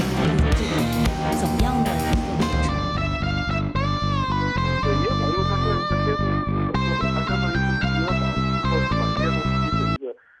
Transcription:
Already playing: fingered electric bass C2, overdriven electric guitar C3 G3 C4
0.23 fingered electric bass D2, overdriven electric guitar D3 A3 D4, high tom
0.39 floor tom
0.51 fingered electric bass D#2, overdriven electric guitar D#3 A#3 D#4, kick, crash
0.77 fingered electric bass A#2, overdriven electric guitar D#3 A#3, closed hi-hat
0.93 closed hi-hat
1.05 fingered electric bass D#2, overdriven electric guitar D#3 A#3 D#4, clean electric guitar G4, kick, snare, closed hi-hat
1.32 fingered electric bass D#2, overdriven electric guitar D#3 A#3, clean electric guitar D#4, closed hi-hat
1.46 closed hi-hat
1.59 fingered electric bass D#2, overdriven electric guitar D#3 A#3, clean electric guitar G4, kick, closed hi-hat
1.85 fingered electric bass D#2, overdriven electric guitar D#3 A#3 D#4, closed hi-hat
2.00 closed hi-hat
2.12 fingered electric bass D#2, overdriven electric guitar D#3 A#3, kick, snare
2.39 fingered electric bass D#2, overdriven electric guitar D#3 A#3, lead electric guitar C5, snare
2.53 floor tom
2.65 fingered electric bass G1, lead electric guitar D5
2.93 fingered electric bass G1
2.98 lead electric guitar E5
3.20 fingered electric bass G1, lead electric guitar F5
3.47 fingered electric bass G1, lead electric guitar E5
3.74 fingered electric bass G1, lead electric guitar D5
4.01 fingered electric bass G1
4.20 lead electric guitar C5
4.28 fingered electric bass G1, lead electric guitar B4
4.55 fingered electric bass F1, lead electric guitar C5
4.82 fingered electric bass G1, lead electric guitar D5
5.09 fingered electric bass G1
5.37 fingered electric bass F1
5.90 fingered electric bass G1
6.19 fingered electric bass G1
6.46 fingered electric bass G1
6.74 fingered electric bass C2, lead electric guitar C5
7.01 fingered electric bass C2, lead electric guitar E5
7.28 fingered electric bass C2, lead electric guitar F5
7.54 fingered electric bass C2, lead electric guitar G5
7.81 fingered electric bass C2, lead electric guitar F5
8.09 fingered electric bass C2, lead electric guitar E5
8.36 fingered electric bass C2
8.64 fingered electric bass C2, lead electric guitar C5
8.91 fingered electric bass A1, lead electric guitar D5
9.17 fingered electric bass C2, lead electric guitar E5
9.44 fingered electric bass C2
9.72 fingered electric bass A1

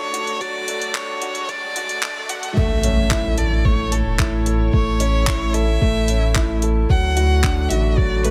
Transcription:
Already playing: string section D3 A3 D4 F#4, grand piano F#3 A3 D4 F#4, violin C#5, riser
0.13 grand piano F#4, closed hi-hat
0.27 closed hi-hat
0.41 grand piano F#3, violin D5, kick, closed hi-hat
0.68 grand piano A3, closed hi-hat
0.82 closed hi-hat
0.95 grand piano D4, violin C#5, kick, clap, closed hi-hat
1.22 grand piano F#4, closed hi-hat
1.35 closed hi-hat
1.48 grand piano F#3, violin D5, kick, closed hi-hat, swell
1.76 grand piano F#4, closed hi-hat
1.89 closed hi-hat
2.03 grand piano D4, kick, clap, closed hi-hat
2.29 grand piano F#4, violin F#5, closed hi-hat
2.43 closed hi-hat
2.56 sub bass A1, string section A2, grand piano A3, violin E5, kick, impact
2.83 grand piano C#4, closed hi-hat
2.91 string section C#5
3.05 string section E4
3.11 grand piano E4, kick, clap
3.38 grand piano A4, violin D5, closed hi-hat
3.65 grand piano A3, violin C#5, kick
3.92 violin A4, grand piano A4, closed hi-hat
4.06 sub bass E1
4.19 sub bass A1, grand piano E4, kick, clap
4.46 grand piano A4, closed hi-hat
4.73 sub bass A1, grand piano A3, violin C#5, kick
5.00 grand piano C#4, closed hi-hat
5.27 grand piano E4, kick, clap
5.54 grand piano A4, violin E5, closed hi-hat
5.82 sub bass A1, grand piano A3, kick
6.08 grand piano C#4, closed hi-hat
6.35 grand piano E4, kick, clap
6.62 grand piano A4, closed hi-hat
6.89 sub bass D2, string section D3, grand piano F#3, violin F#5, kick
7.17 grand piano F#4, closed hi-hat
7.22 string section F#4
7.43 grand piano D4, kick, clap
7.67 sub bass A1, grand piano F#4, string section D5, violin E5, closed hi-hat
7.97 grand piano F#3, violin D5, kick
8.23 grand piano A3, violin B4, closed hi-hat

